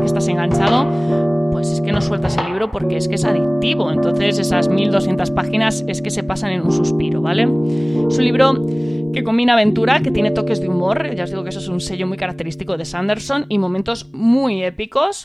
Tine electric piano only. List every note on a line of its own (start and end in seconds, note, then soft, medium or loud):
0.00 0.27 D#3 medium
0.00 0.28 A#3 medium
0.00 0.28 F4 medium
0.00 0.29 G4 medium
0.00 0.29 D5 medium
0.50 0.96 D#3 medium
0.50 0.97 A#3 medium
0.50 0.97 F4 medium
0.50 0.98 G4 medium
0.54 0.98 F5 medium
1.08 2.34 D#3 medium
1.08 2.35 A#3 medium
1.08 2.35 F4 medium
1.08 2.36 G4 medium
1.12 2.36 D5 medium
2.79 3.15 D#3 medium
2.79 3.15 A#3 medium
2.79 3.16 F4 medium
2.79 3.16 F#4 medium
2.84 3.17 C#5 medium
3.22 3.70 D3 medium
3.22 3.71 A3 medium
3.22 3.72 C4 medium
3.22 3.72 F4 medium
3.26 3.73 D5 medium
3.94 4.39 D3 medium
3.94 4.40 A3 medium
3.94 4.40 C4 medium
3.94 4.41 F4 medium
3.98 4.42 D5 medium
4.50 5.77 D3 medium
4.50 5.77 A3 medium
4.50 5.78 C4 medium
4.50 4.61 D#4 soft
4.54 5.79 D5 medium
4.60 5.82 F4 medium
6.64 7.13 D#3 medium
6.64 7.14 A#3 medium
6.64 7.14 D4 medium
6.64 7.15 F4 medium
6.69 7.15 G4 medium
7.35 7.82 D#3 medium
7.35 7.82 A#3 medium
7.35 7.83 D4 medium
7.35 7.83 F4 medium
7.40 7.84 A#4 medium
7.94 9.20 D#3 medium
7.94 9.21 A#3 medium
7.94 9.21 D4 medium
7.94 9.22 F4 medium
7.98 8.05 A4 medium
8.04 9.25 A#4 medium
9.65 10.00 D#3 medium
9.65 10.01 A#3 soft
9.65 10.01 C#4 soft
9.65 10.02 F4 soft
9.69 10.02 F#4 medium
10.01 13.13 D3 medium
10.05 13.17 C4 medium
10.10 13.21 F4 medium
10.14 13.25 A4 medium
10.18 13.29 D5 medium